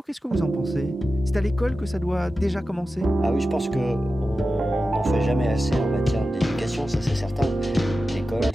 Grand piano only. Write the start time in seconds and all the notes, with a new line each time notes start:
0.31 G3 D4 E4 F4
0.35 C5
3.01 G3 D4 E4 F4
3.05 G4
4.38 A4 D5
4.59 C5 F5
4.72 D5 G5
4.93 E5 A5
5.04 G#3 C#4 D#4 E4 B4
5.12 F4
5.71 A#3 C4 E4 G4
5.75 C5
5.79 F4
7.40 A#3 C4 F4 G4 A#4
8.40 A3 D4 A4 E5
8.44 A#4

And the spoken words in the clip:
Qu'est-ce que vous en pensez? C'est à l'école que ça doit déjà commencer? Ah oui, je pense que on n'en fait jamais assez en matière d'éducation, ça c'est certain. L'école,